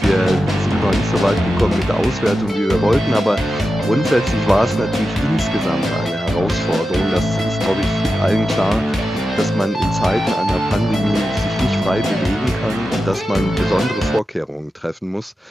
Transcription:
<<
  \new Staff \with { instrumentName = "Lead electric guitar" } { \time 4/4 \key g \mixolydian \tempo 4 = 135 r1 | \key a \minor r4. a'8 c''8 e''4 c''8 | d''8 c''4 c''4. r4 | e''8 d''8 c''8 e''8 d''8 c''4 e''8~ |
e''8 e''4 e''2 r8 | d''8. c''4 a''8. g''8 a''4 | d''8 e''4. e''4. r8 | r4. a'4 c''8 c''4 | }
  \new Staff \with { instrumentName = "Distorted electric guitar" } { \clef bass \time 4/4 \key g \mixolydian <a, e a>8 <g, d>8 <g, d g>8 <f, c f>8 <a, e a>4 <f, c f>4 | \key a \minor <a, e a>8 <c g c'>8 <a, e>8 r8 <a, e>8 <a, e a>8 r8 <d a d'>8 | <a, e>8 <a, e>8 <c g c'>8 <a, e a>8 <g, d g>8 <a, e>8 <a, e a>8 <d a d'>8 | <a, e a>8 <c g c'>8 <a, e>8 r8 <a, e>8 <a, e a>8 r8 <d a d'>8 |
<a, e>8 <a, e>8 <c g c'>8 <a, e a>8 <g, d g>8 <a, e>8 <a, e a>8 <d a d'>8 | <a, e a>8 <c g c'>8 <a, e>8 r8 <a, e>8 <a, e a>8 r8 <d a d'>8 | <a, e>8 <a, e>8 <c g c'>8 <a, e a>8 <g, d g>8 <a, e>8 <a, e a>8 <d a d'>8 | <a, e a>8 <c g c'>8 <a, e>8 r8 <a, e>8 <a, e a>8 r8 <d a d'>8 | }
  \new Staff \with { instrumentName = "Overdriven electric guitar" } { \clef bass \time 4/4 \key g \mixolydian <a, e a>8 <g, d>8 <g, d g>8 <f, c f>8 <a, e a>4 <f, c f>4 | \key a \minor <a, e a>8 <c g c'>8 <a, e>8 r8 <a, e>8 <a, e a>8 r8 <d a d'>8 | <a, e>8 <a, e>8 <c g c'>8 <a, e a>8 <g, d g>8 <a, e>8 <a, e a>8 <d a d'>8 | <a, e a>8 <c g c'>8 <a, e>8 r8 <a, e>8 <a, e a>8 r8 <d a d'>8 |
<a, e>8 <a, e>8 <c g c'>8 <a, e a>8 <g, d g>8 <a, e>8 <a, e a>8 <d a d'>8 | <a, e a>8 <c g c'>8 <a, e>8 r8 <a, e>8 <a, e a>8 r8 <d a d'>8 | <a, e>8 <a, e>8 <c g c'>8 <a, e a>8 <g, d g>8 <a, e>8 <a, e a>8 <d a d'>8 | <a, e a>8 <c g c'>8 <a, e>8 r8 <a, e>8 <a, e a>8 r8 <d a d'>8 | }
  \new Staff \with { instrumentName = "Picked electric bass" } { \clef bass \time 4/4 \key g \mixolydian a,,8 g,,8 g,,8 f,,8 a,,4 f,,4 | \key a \minor a,,8 c,8 a,,8 r8 a,,8 a,,8 r8 d,8 | a,,8 a,,8 c,8 a,,8 g,,8 a,,8 a,,8 d,8 | a,,8 c,8 a,,8 r8 a,,8 a,,8 r8 d,8 |
a,,8 a,,8 c,8 a,,8 g,,8 a,,8 a,,8 d,8 | a,,8 c,8 a,,8 r8 a,,8 a,,8 r8 d,8 | a,,8 a,,8 c,8 a,,8 g,,8 a,,8 a,,8 d,8 | a,,8 c,8 a,,8 r8 a,,8 a,,8 r8 d,8 | }
  \new DrumStaff \with { instrumentName = "Drums" } \drummode { \time 4/4 <bd sn>8 sn16 tommh16 sn8 toml16 toml16 <bd sn>8 sn16 sn16 tomfh8 bd16 sn16 | <hh bd>8 <hh bd>8 <hh sn>8 hh8 <hh bd>8 <hh bd>8 <hh sn>8 <hh bd>8 | <hh bd>8 hh8 <hh sn>8 <hh bd>8 <hh bd>8 hh8 <hh sn>8 <hh bd>8 | <hh bd>8 hh8 <hh sn>8 hh8 <hh bd>8 <hh bd>8 <hh sn>8 <hh bd>8 |
<hh bd>8 hh8 <hh sn>8 <hh bd>8 <hh bd>8 hh8 <hh sn>8 <hh bd>8 | <hh bd>8 hh8 <hh sn>8 hh8 <hh bd>8 <hh bd>8 <hh sn>8 <hh bd>8 | <hh bd>8 hh8 <hh sn>8 <hh bd>8 <hh bd>8 hh8 <hh sn>8 <hh bd>8 | <hh bd>8 hh8 <hh sn>8 hh8 <hh bd>8 <hh bd>8 <hh sn>8 <hh bd>8 | }
>>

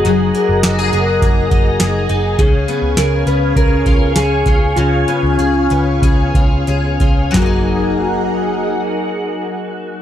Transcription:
<<
  \new Staff \with { instrumentName = "String machine" } { \time 4/4 \key fis \major \tempo 4 = 98 << { <dis'' fis'' ais''>1 | <cis'' eis'' gis''>1~ | <cis'' eis'' gis''>1 | <dis' gis' ais' fis''>1 | } \\ { gis'1~ | gis'1~ | gis'1 | r1 | } >> }
  \new Staff \with { instrumentName = "Electric slide guitar" } { \time 4/4 \key fis \major gis'4 r2. | gis'4 ais'8 b'8 ais'4 gis'4 | eis'2.~ eis'8 r8 | fis'1 | }
  \new Staff \with { instrumentName = "Twelve-string acoustic guitar" } { \time 4/4 \key fis \major <fis ais dis' gis'>8 ais8 fis'16 gis'16 ais8 gis'8 dis'8 gis'8 dis'8 | cis8 b8 gis'8 b8 gis'8 eis'8 gis'8 eis'8 | cis8 b8 gis'8 b8 gis'8 eis'8 gis'8 eis'8 | <fis ais dis' gis'>1 | }
  \new Staff \with { instrumentName = "Picked electric bass" } { \clef bass \time 4/4 \key fis \major fis,,8 r16 fis,,16 fis,,8 fis,,8 fis,,8 fis,,8 fis,,8 fis,,8 | cis,8 r16 cis,16 cis,8 cis,8 cis,8 cis,8 cis,8 cis,8 | cis,8 r16 cis,16 cis,8 cis,8 cis,8 cis,8 cis,8 cis,8 | fis,,1 | }
  \new DrumStaff \with { instrumentName = "Drums" } \drummode { \time 4/4 hh8 hh8 <hh sn>8 hh8 <hh bd>8 <hh bd>8 <hh sn>8 hh8 | <hh bd>8 hh8 <hh sn>8 hh8 <hh bd>8 <hh bd>8 <hh sn>8 <hh bd>8 | hh8 hh8 hh8 hh8 <hh bd>8 <hh bd>8 hh8 <hh bd>8 | <hc bd sn>4 r4 r4 r4 | }
>>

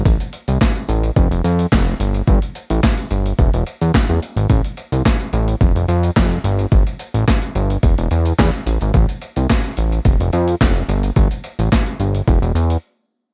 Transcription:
<<
  \new Staff \with { instrumentName = "Analog synth bass" } { \clef bass \time 4/4 \key a \minor \tempo 4 = 108 a,,16 r8 c,16 r8 a,,8 f,,16 f,,16 f,8 f,,8 g,,8 | g,,16 r8 a,,16 r8 g,,8 e,,16 e,,16 r16 e,16 r16 e,16 r16 gis,,16 | a,,16 r8 c,16 r8 a,,8 f,,16 f,,16 f,8 f,,8 g,,8 | g,,16 r8 a,,16 r8 g,,8 e,,16 e,,16 e,8 e,16 r16 a,,16 gis,,16 |
a,,16 r8 c,16 r8 a,,8 f,,16 f,,16 f,8 f,,8 g,,8 | g,,16 r8 a,,16 r8 g,,8 e,,16 e,,16 e,8 r4 | }
  \new DrumStaff \with { instrumentName = "Drums" } \drummode { \time 4/4 <hh bd>16 hh16 hh16 hh16 <hc hh bd sn>16 hh16 hh16 hh16 <hh bd>16 hh16 hh16 hh16 <hc hh bd sn>16 hh16 hh16 hh16 | <hh bd>16 hh16 hh16 hh16 <hc hh bd sn>16 hh16 hh16 hh16 <hh bd>16 hh16 hh16 hh16 <hc hh bd sn>16 hh16 hh16 hh16 | <hh bd>16 hh16 hh16 hh16 <hc hh bd sn>16 hh16 hh16 hh16 <hh bd>16 hh16 hh16 hh16 <hc hh bd sn>16 hh16 hh16 hh16 | <hh bd>16 hh16 hh16 hh16 <hc hh bd sn>16 hh16 hh16 hh16 <hh bd>16 hh16 hh16 hh16 <hc hh bd sn>16 hh16 hh16 hh16 |
<hh bd>16 hh16 hh16 hh16 <hc hh bd sn>16 hh16 hh16 hh16 <hh bd>16 hh16 hh16 hh16 <hc hh bd sn>16 hh16 hh16 hh16 | <hh bd>16 hh16 hh16 hh16 <hc hh bd sn>16 hh16 hh16 hh16 <hh bd>16 hh16 hh16 hh16 r4 | }
>>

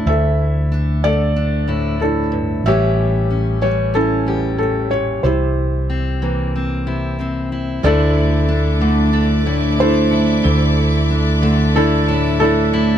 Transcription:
<<
  \new Staff \with { instrumentName = "String section" } { \time 4/4 \key c \mixolydian \tempo 4 = 92 r1 | r1 | r1 | <a' d'' e'' d'''>1~ |
<a' d'' e'' d'''>1 | }
  \new Staff \with { instrumentName = "Felt piano" } { \time 4/4 \key c \mixolydian << { e''4. d''4. a'4 | e''4. cis''8 a'4 a'8 cis''8 | c''2. r4 | d''2. c''4~ |
c''2 a'4 a'4 | } \\ { <d' e' a'>4. a'4. <d' e'>4 | <g' cis''>2 <cis' e'>2 | <e' g'>2. r4 | a'2. <e' a'>4~ |
<e' a'>2 <d' e'>4 <d' e'>4 | } >> }
  \new Staff \with { instrumentName = "Vibraphone" } { \time 4/4 \key c \mixolydian r1 | r1 | r1 | <e' a'>8 a4 d'8 a'8 a8 d'8 a8 |
<e' a'>8 a4 d'8 a'8 a8 d'8 a8 | }
  \new Staff \with { instrumentName = "Steel-string acoustic guitar" } { \time 4/4 \key c \mixolydian << { e'4 d'8 a8 d'8 e'4. | <e g cis' g'>4 cis'8 g8 cis'8 g'4. | r4 c'8 bes8 c'8 e'8 c'8 e'8 | <d a d' e'>4 d'8 a8 d'8 e'8 d'8 e'8~ |
e'4 d'8 a8 d'8 e'8 d'8 e'8 | } \\ { <d, d>4. d4 a,8 f,8 g,8 | a,4. e4 e,8 a,8 bes,8 | c4. e4 c4. | d,4. d4 a,4. |
d,4. d4 a,4. | } >> }
  \new Staff \with { instrumentName = "Fretless electric bass" } { \clef bass \time 4/4 \key c \mixolydian d,1 | a,,1 | c,1 | d,1 |
d,1 | }
>>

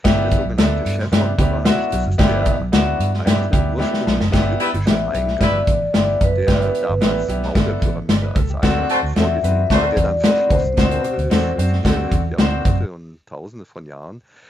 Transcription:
<<
  \new Staff \with { instrumentName = "Vibraphone" } { \time 4/4 \key g \major \tempo 4 = 112 r1 | r1 | r4 e''4 d''4 d''8 b'8~ | b'4. r2 r8 |
r4 e''4 d''4 d''8 c''8~ | c''4. r2 r8 | }
  \new Staff \with { instrumentName = "Horn section" } { \time 4/4 \key g \major r1 | r1 | r8 <g e' b'>16 r4 r16 <g e' b'>8 r4. | r1 |
r8 <a fis' c''>16 r4 r16 <a fis' c''>8 r4. | r1 | }
  \new Staff \with { instrumentName = "Grand piano" } { \time 4/4 \key g \major << { r1 | r2. d''8 a''8 | r1 | r2. d''16 b'16 a'16 g'16~ |
g'16 r2. r8. | r1 | } \\ { <b d' e' g'>8 r8 <b d' e' a'>8 r8 <b d' e' g'>8 <b d' e' g'>8 <b d' e' fis'>8 r8 | <b d' e' g'>8 r8 <b d' e' fis'>8 r8 <b d' e' g'>8 <b d' e' g'>8 <b d' e' g'>8 r8 | <b d' e' g'>8 r8 <b d' e' g'>8 <b d' e' g'>8 <b d' e' g'>8 r8 <b d' e' g'>8 r8 | <b d' e' g'>8 r8 <b d' e' g'>8 <b d' e' g'>8 <b d' e' a'>8 r4. |
<c' d' fis' a'>8 r8 <c' d' fis' a'>8 <c' d' fis' b'>8 <c' d' fis' b'>8 r8 <c' d' fis' b'>8 r8 | <c' d' fis' c''>8 r8 <c' d' fis' a'>8 <c' d' fis' c''>8 <c' d' fis' a'>8 r8 <c' d' fis' c''>8 r8 | } >> }
  \new Staff \with { instrumentName = "Fingered electric bass" } { \clef bass \time 4/4 \key g \major g,,8. b,,16 d,8 g,8 g,8 d,8. r16 b,,16 fis,,16 | g,,8. b,,16 d,8 g,8 g,8 d,8. r16 b,,16 fis,,16 | g,,8 r16 g,,16 a,,8 b,,8 g,,8 a,,8 g,,8 fis,,8 | g,,8 r16 g,,16 a,,8 b,,8 g,,8 a,,8 g,,8 cis,8 |
d,8 r16 d,16 e,8 fis,8 d,8 e,8. r16 d,16 c,16 | d,8 r16 d,16 e,8 fis,8 d,8 e,8 d,8 fis,,8 | }
  \new DrumStaff \with { instrumentName = "Drums" } \drummode { \time 4/4 <hh bd sn>8 <hh bd>8 <hh sn>8 hh16 sn16 <hh sn>8 <hh bd>8 <hh sn>8 hh8 | <hh bd sn>8 <hh bd>8 <hh sn>8 hh16 sn16 <hh sn>8 <hh bd>8 sn16 sn16 sn16 sn16 | <hh bd sn>8 hh16 hh16 <hh sn>8 hh16 sn16 <hh bd sn>8 <hh bd>8 <hh sn>8 <hh bd>8 | <hh bd sn>16 hh16 hh8 <hh sn>8 hh16 sn16 <hh bd sn>8 <hh bd>8 <hh sn>8 <hh bd>8 |
<hh bd sn>8 hh8 <hh sn>8 hh8 <hh bd sn>8 <hh bd>8 <hh sn>8 <hh bd>8 | <hh bd sn>16 hh16 hh16 hh16 <hh sn>8 hh16 sn16 <hh bd sn>8 <hh bd>8 <hh sn>8 <hh bd>8 | }
>>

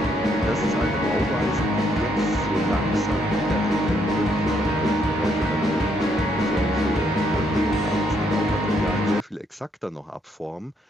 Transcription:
<<
  \new Staff \with { instrumentName = "Overdriven electric guitar" } { \clef bass \time 4/4 \key aes \major \tempo 4 = 156 <ges, des ges bes des'>8 <ges, des ges bes des'>8 <ges, des ges bes des'>8 <ges, des ges bes des'>8 <ges, des ges bes des'>8 <ges, des ges bes des'>8 <ges, des ges bes des'>8 <ges, des ges bes des'>8 | <aes, ees aes c' ees'>8 <aes, ees aes c' ees'>8 <aes, ees aes c' ees'>8 <aes, ees aes c' ees'>8 <aes, ees aes c' ees'>8 <aes, ees aes c' ees'>8 <aes, ees aes c' ees'>8 <aes, ees aes c' ees'>8 | <aes, ees aes c' ees'>8 <aes, ees aes c' ees'>8 <aes, ees aes c' ees'>8 <aes, ees aes c' ees'>8 <aes, ees aes c' ees'>8 <aes, ees aes c' ees'>8 <aes, ees aes c' ees'>8 <aes, ees aes c' ees'>8 | <ees g bes ees'>8 <ees g bes ees'>8 <ees g bes ees'>8 <ees g bes ees'>8 <ees g bes ees'>8 <ees g bes ees'>8 <ees g bes ees'>8 <ges, des ges bes des'>8 |
<ges, des ges bes des'>8 <ges, des ges bes des'>8 <ges, des ges bes des'>8 <ges, des ges bes des'>8 <ees g bes ees'>8 <ees g bes ees'>8 <ees g bes ees'>8 <ees g bes ees'>8 | <aes, ees aes c' ees'>8 <aes, ees aes c' ees'>8 <aes, ees aes c' ees'>8 <aes, ees aes c' ees'>8 <aes, ees aes c' ees'>8 <aes, ees aes c' ees'>8 <aes, ees aes c' ees'>8 <aes, ees aes c' ees'>8 | }
  \new Staff \with { instrumentName = "Overdriven electric guitar" } { \clef bass \time 4/4 \key aes \major <ges, des ges>8 <ges, des ges>8 <ges, des ges>8 <ges, des ges>8 <ges, des ges>8 <ges, des ges>8 <ges, des ges>8 <ges, des ges>8 | <aes, ees aes>8 <aes, ees aes>8 <aes, ees aes>8 <aes, ees aes>8 <aes, ees aes>8 <aes, ees aes>8 <aes, ees aes>8 <aes, ees aes>8 | <aes, ees aes>8 <aes, ees aes>8 <aes, ees aes>8 <aes, ees aes>8 <aes, ees aes>8 <aes, ees aes>8 <aes, ees aes>8 <aes, ees aes>8 | <ees bes ees'>8 <ees bes ees'>8 <ees bes ees'>8 <ees bes ees'>8 <ees bes ees'>8 <ees bes ees'>8 <ees bes ees'>8 <ges, des ges>8 |
<ges, des ges>8 <ges, des ges>8 <ges, des ges>8 <ges, des ges>8 <ees bes ees'>8 <ees bes ees'>8 <ees bes ees'>8 <ees bes ees'>8 | <aes, ees aes>8 <aes, ees aes>8 <aes, ees aes>8 <aes, ees aes>8 <aes, ees aes>8 <aes, ees aes>8 <aes, ees aes>8 <aes, ees aes>8 | }
  \new Staff \with { instrumentName = "Picked electric bass" } { \clef bass \time 4/4 \key aes \major ges,,8 ges,,8 ges,,4 ees,8 ges,,8 ges,,8 ees,8 | aes,,4 aes,,4 aes,,8 aes,,8 c,8 aes,,8 | aes,,8 aes,,8 aes,,4 f,8 aes,,8 aes,,8 des,8 | ees,4 ees,4 ees,8 ees,8 g,8 ges,,8 |
ges,,8 ges,,8 des,4 ees,8 ees,8 ees,8 des,8 | aes,,8 aes,,8 aes,,8 aes,,8 aes,,4 aes,,8 aes,8 | }
  \new DrumStaff \with { instrumentName = "Drums" } \drummode { \time 4/4 <cymc bd>8 sn8 <cymc bd>8 sn8 <bd sn>8 sn8 <bd sn>8 sn8 | <cymc bd>8 sn8 <cymc bd>8 sn8 <cymc bd>8 sn8 <cymc bd>8 sn8 | <cymc bd>8 sn8 <cymc bd>8 sn8 <cymc bd>8 sn8 <cymc bd>8 sn8 | <cymc bd>8 sn8 <cymc bd>8 sn8 <cymc bd>8 sn8 <cymc bd>8 sn8 |
<cymc bd>8 sn8 <cymc bd>8 sn8 <cymc bd>8 sn8 <bd sn>8 sn8 | <cymc bd>8 sn8 <cymc bd>8 sn8 <cymc bd>8 sn16 bd16 <cymc bd>8 sn8 | }
>>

